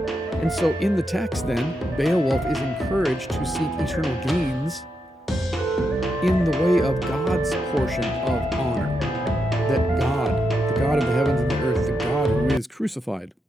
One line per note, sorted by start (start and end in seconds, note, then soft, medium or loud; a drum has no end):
0.00 0.30 F2 medium
0.00 3.35 A3 medium
0.00 1.39 C4 medium
0.00 1.09 D4 soft
0.00 1.39 F4 medium
0.00 0.30 D5 medium
0.08 snare medium
0.29 1.29 F2 medium
0.29 0.46 E5 medium
0.29 kick medium
0.45 0.59 F5 medium
0.58 0.81 D5 medium
0.58 snare medium
0.82 1.09 C5 medium
1.08 1.32 B4 medium
1.32 2.29 B1 medium
1.32 3.28 B3 medium
1.32 3.35 D#4 medium
1.32 4.58 F#4 medium
1.32 kick medium
1.57 snare medium
1.80 1.91 C5 medium
1.80 kick medium
1.92 2.05 D5 medium
2.04 2.29 E5 medium
2.04 snare medium
2.30 3.28 B1 medium
2.30 2.42 F5 medium
2.30 kick medium
2.44 2.57 F5 medium
2.55 2.80 E5 medium
2.55 snare medium
2.80 3.03 D5 medium
2.80 kick medium
3.05 3.28 C5 medium
3.05 snare medium
3.29 4.27 E2 medium
3.29 5.58 B3 medium
3.29 5.58 E4 medium
3.29 5.59 G#4 medium
3.29 kick medium
3.55 snare medium
3.78 3.92 D5 medium
3.78 kick medium
3.91 4.03 C5 medium
4.03 4.27 C5 medium
4.03 snare medium
4.28 4.75 D5 medium
4.28 kick medium
4.28 clap medium
5.28 5.58 F2 medium
5.28 5.52 C5 medium
5.28 kick medium
5.28 crash medium
5.52 5.65 C4 medium
5.52 5.65 F4 medium
5.52 5.65 A4 medium
5.52 snare medium
5.57 5.78 B4 medium
5.78 6.08 C2 medium
5.78 5.93 C5 medium
5.78 kick medium
5.92 6.31 D5 loud
6.03 6.15 C4 medium
6.03 6.15 F4 medium
6.03 6.15 C5 medium
6.03 snare medium
6.28 6.57 F2 medium
6.28 6.39 E5 medium
6.28 kick medium
6.40 6.80 D5 loud
6.53 6.65 C4 medium
6.53 6.65 F4 medium
6.53 6.65 A4 medium
6.53 snare medium
6.77 7.08 C2 medium
6.77 7.03 C5 medium
6.77 kick medium
7.01 7.14 C4 medium
7.01 7.14 F4 medium
7.01 7.14 A4 medium
7.01 7.29 A4 medium
7.01 snare medium
7.27 7.57 E2 medium
7.27 7.56 D5 medium
7.27 kick medium
7.52 7.64 B3 medium
7.52 7.64 E4 soft
7.52 7.65 G#4 medium
7.52 7.80 C5 medium
7.52 snare medium
7.77 8.07 B1 loud
7.77 7.90 D5 loud
7.77 kick medium
7.91 8.31 E5 loud
8.01 8.14 B3 medium
8.01 8.14 E4 medium
8.01 8.14 G#4 medium
8.01 snare medium
8.15 snare soft
8.27 8.42 E2 medium
8.27 8.40 F5 loud
8.27 kick medium
8.41 8.79 E5 medium
8.51 8.74 E2 medium
8.51 8.64 B3 medium
8.51 8.64 E4 soft
8.51 8.64 G#4 medium
8.51 snare medium
8.77 8.99 D2 medium
8.77 9.02 D5 medium
8.77 kick medium
9.00 9.24 B1 medium
9.00 9.13 B3 medium
9.00 9.13 E4 medium
9.00 9.13 G#4 medium
9.00 9.28 C5 medium
9.00 snare medium
9.15 snare soft
9.27 9.57 A1 medium
9.27 9.54 E5 medium
9.27 kick medium
9.52 9.64 C4 soft
9.52 9.64 E4 medium
9.52 9.64 A4 medium
9.52 9.79 D5 medium
9.52 snare medium
9.76 10.06 E2 medium
9.76 9.91 E5 medium
9.76 kick medium
9.89 10.27 F5 loud
10.01 10.13 C4 medium
10.01 10.13 E4 medium
10.01 10.13 A4 medium
10.01 snare medium
10.14 snare soft
10.25 10.56 A1 medium
10.25 10.54 E5 medium
10.25 kick medium
10.50 10.63 C4 medium
10.50 10.63 E4 medium
10.50 10.63 A4 medium
10.50 10.79 D5 medium
10.50 snare medium
10.76 11.06 E2 medium
10.76 10.92 E5 medium
10.76 kick medium
10.91 11.29 F5 loud
11.01 11.13 C4 medium
11.01 11.13 E4 medium
11.01 11.14 A4 medium
11.01 snare medium
11.26 11.56 D2 medium
11.26 11.54 D5 medium
11.26 kick medium
11.49 11.62 D4 medium
11.49 11.62 F4 medium
11.49 11.62 A4 medium
11.49 11.78 C5 medium
11.49 snare medium
11.75 12.05 A1 loud
11.75 12.13 D5 medium
11.75 kick medium
11.99 12.12 D4 medium
11.99 12.12 F4 medium
11.99 12.12 A4 medium
11.99 snare medium
12.25 12.55 D2 medium
12.25 12.57 D5 medium
12.25 kick medium
12.50 12.57 D4 medium
12.50 12.57 F4 medium
12.50 12.57 A4 medium
12.50 snare medium